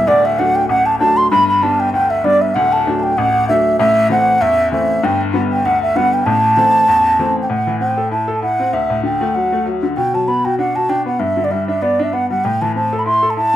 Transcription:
0.07 D1 D2 D5
0.25 E5
0.38 F#3 A3 D4 F#5
0.55 G5
0.69 A1 F#5
0.86 A5
0.99 F#3 A3 D4 A5
1.17 C6
1.31 G1 G2 B5
1.48 B5
1.62 G3 B3 D4 A5
1.80 G5
1.93 D2 G5
2.10 E5
2.24 G3 B3 D4 D5
2.41 E5
2.55 D1 D2 F#5
2.73 A5
2.86 F#3 A3 D4
2.99 A5
3.03 G5
3.18 A1 F#5
3.48 F#3 A3 D4 E5
3.79 A1 A2 E5
4.09 E3 A3 C4 F#5
4.41 E2 E5
4.72 E3 A3 C4 E5
5.03 G1 G2 G5
5.34 D3 G3 B3
5.52 G5
5.65 D2 F#5
5.82 E5
5.96 D3 G3 B3 F#5
6.13 G5
6.26 A1 A2 A5
6.57 E3 A3 C4
6.88 E2
7.19 E3 A3 C4
7.42 G5
7.49 A2 F#5
7.67 E3
7.80 C4 G5
7.98 A4
8.11 E4 A5
8.28 A4
8.42 E4 F#5
8.60 C4
8.73 D2 E5
8.90 A2
9.03 D3 G5
9.21 A3
9.35 F#3 F#5
9.52 A3
9.66 F#3
9.83 D3
9.97 B2 G5
10.14 F#3 A5
10.28 B3 B5
10.45 F#4 G5
10.59 D4 F#5
10.75 F#4 A5
10.89 D4 G5
11.06 B3 F#5
11.19 G2 E5
11.37 D3
11.44 D5
11.51 G3 E5
11.68 D4 E5
11.82 B3 D5
11.99 D4 E5
12.13 B3 F#5
12.30 G3 F#5
12.44 A2 G5
12.62 E3 A5
12.75 C4 A5
12.93 A4
12.99 B5
13.06 E4 C6
13.23 A4
13.30 A5
13.37 E4 A5

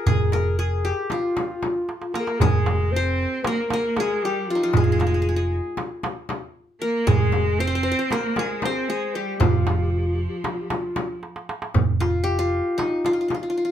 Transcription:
Already playing: F4 A#4
0.06 F1 G#4, frame drum, darbuka dum
0.32 A#4, darbuka tek, frame drum
0.59 G#4
0.85 G4
1.10 F4, darbuka tek, frame drum
1.37 darbuka tek, frame drum
1.63 darbuka tek, frame drum
1.89 darbuka tek
2.02 darbuka ka
2.14 A#3 A#4, darbuka tek
2.20 G#4
2.26 A#4, darbuka ka
2.39 F1 G#3 G#4, darbuka dum, frame drum
2.66 darbuka tek, frame drum
2.92 C4 C5, darbuka ka
2.96 C5
3.44 A#3 A#4, darbuka tek, frame drum
3.70 A#3 A#4, darbuka tek, frame drum
3.96 G#3 G#4, darbuka tek, frame drum
4.22 G3 G4
4.46 F3 F4
4.50 F4
4.55 D#4
4.60 F3 F4
4.73 F1 G#3 G#4, frame drum, darbuka dum
4.84 G#4
4.92 G#4
4.99 G#4, darbuka tek, frame drum
5.07 G#4
5.14 G#4
5.22 G#4
5.29 G#4
5.36 G#4
5.77 darbuka tek, frame drum
6.03 darbuka tek, frame drum
6.29 darbuka tek, frame drum
6.81 A#3 A#4
7.07 F1 G#3 G#4, frame drum, darbuka dum
7.16 G4
7.22 G#4
7.32 darbuka tek, frame drum
7.59 C4 C5, darbuka ka
7.67 C5
7.75 C5
7.83 C5
7.92 C5
7.99 C5
8.06 C5
8.11 A#3 A#4, darbuka tek, frame drum
8.36 G#3 G#4, darbuka tek, frame drum
8.62 C4 C5, darbuka tek, frame drum
8.89 G#3 G#4
9.15 G3 G4
9.40 F1 F3 F4, frame drum, darbuka dum
9.50 G4
9.58 F4
9.65 G4, darbuka tek, frame drum
9.74 F4
9.82 G4
9.91 F4, darbuka ka
9.98 G4
10.07 F4
10.15 G4
10.19 F4, darbuka ka
10.30 G4
10.38 F4
10.44 G4, darbuka tek, frame drum
10.54 F4
10.62 G4
10.70 F4, darbuka tek, frame drum
10.96 darbuka tek, frame drum
11.23 darbuka tek
11.36 darbuka ka
11.49 darbuka tek
11.62 darbuka ka
11.74 F1, frame drum, darbuka dum
12.00 F4, darbuka tek, frame drum
12.24 G4
12.39 F4
12.53 darbuka ka
12.78 D#4, darbuka tek, frame drum
13.05 F4, darbuka tek, frame drum
13.13 F4
13.21 F4
13.28 F4, darbuka tek, frame drum
13.34 F4
13.43 F4
13.50 F4
13.57 F4
13.65 F4

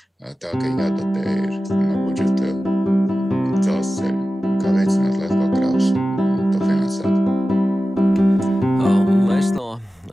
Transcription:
0.53 C3
0.77 G3 E4
0.99 G3
1.25 G3 E4
1.70 G3 E4
1.94 C4
2.18 G3 E4
2.65 G3 E4
2.86 G3
3.08 G3 E4
3.31 C3
3.53 G3 E4
3.73 C4
3.97 G3 E4
4.43 G3 E4
4.64 G3
4.86 G3 E4
5.29 G3 E4
5.52 C4
5.74 G3 E4
5.95 C3
6.18 G3 E4
6.38 G3
6.60 G3 E4
7.04 G3 E4
7.26 C4
7.49 G3 E4
7.96 G3 E4
8.18 G3
8.39 G3 E4
8.62 C3
8.84 G3 F4
9.07 G3
9.29 G3 F4

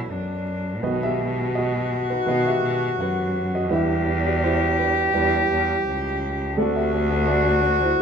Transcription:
Already playing: B1 B2 F#3 B3 D4 E4 F#4 A4 B4 C5 D5
0.10 F#2 D4
0.82 B1 B2 D#3 B3 F#4 B4 D#5
0.86 F#4
1.03 G4 E5
1.55 F#4 D#5
2.10 D#4 B4
2.26 B2 D#3 B3 B4 D#5
2.31 F#4
2.47 G4 E5
2.62 B2
2.98 F#2 F#5
3.02 B4
3.55 F#4 D#5
3.70 E2 E3 G3 D4 E4 G4 B4 E5
3.75 G4
4.26 F#4 D5
4.44 E4 C5
4.79 D4 B4
5.13 E2 G3 D4 E4 B4
5.50 E2
5.86 C#2
6.57 D2 D3 A3 C4 D4 F#4 A4 D5
6.62 F#4
6.76 G4 E5
7.22 E5
7.28 F#4 D5
7.82 E4 C5

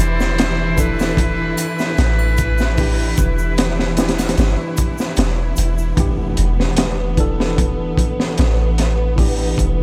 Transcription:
Already playing: E3 D4 E4 G4
0.00 E1 C5
0.20 snare, shaker
0.38 snare, closed hi-hat, shaker
0.76 E3 D4 A4 B4, kick, closed hi-hat, shaker
0.99 snare, triangle, shaker
1.17 kick, closed hi-hat, shaker
1.57 closed hi-hat, triangle, shaker
1.79 snare, shaker
1.97 A1, snare, closed hi-hat, shaker
2.19 triangle
2.37 kick, closed hi-hat, shaker
2.58 snare, shaker
2.77 E3 D4 G4, kick, open hi-hat, shaker
3.17 E1, kick, closed hi-hat, shaker
3.38 shaker
3.57 snare, closed hi-hat, shaker
3.79 snare
3.97 E3 D4 G4, snare, closed hi-hat, shaker
4.08 snare, closed hi-hat
4.19 snare, closed hi-hat, triangle, shaker
4.29 snare, closed hi-hat
4.37 G1, snare, closed hi-hat, shaker
4.77 kick, closed hi-hat, shaker
4.98 snare, shaker
5.16 E1, snare, closed hi-hat, shaker
5.56 E1, closed hi-hat, shaker
5.78 shaker
5.97 E3 B3 D4 G4, kick, closed hi-hat, impact
6.37 E1, closed hi-hat
6.60 snare
6.77 snare, closed hi-hat
7.17 E3 D4 A4, kick, closed hi-hat
7.40 snare
7.58 kick, closed hi-hat
7.97 kick, closed hi-hat
8.20 snare
8.38 A1, snare, closed hi-hat
8.78 snare, closed hi-hat
9.16 E3 D4 G4, kick, open hi-hat
9.58 E1, kick, closed hi-hat

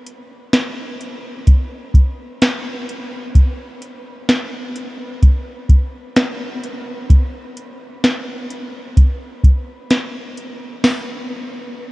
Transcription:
0.06 closed hi-hat
0.53 snare, closed hi-hat
1.01 closed hi-hat
1.47 kick, closed hi-hat
1.94 kick, closed hi-hat
2.42 snare, closed hi-hat
2.89 closed hi-hat
3.35 kick, closed hi-hat
3.82 closed hi-hat
4.29 snare, closed hi-hat
4.76 closed hi-hat
5.22 kick, closed hi-hat
5.69 kick, closed hi-hat
6.16 snare, closed hi-hat
6.64 closed hi-hat
7.10 kick, closed hi-hat
7.57 closed hi-hat
8.04 snare, closed hi-hat
8.51 closed hi-hat
8.97 kick, closed hi-hat
9.44 kick, closed hi-hat
9.91 snare, closed hi-hat
10.38 closed hi-hat
10.84 snare, open hi-hat

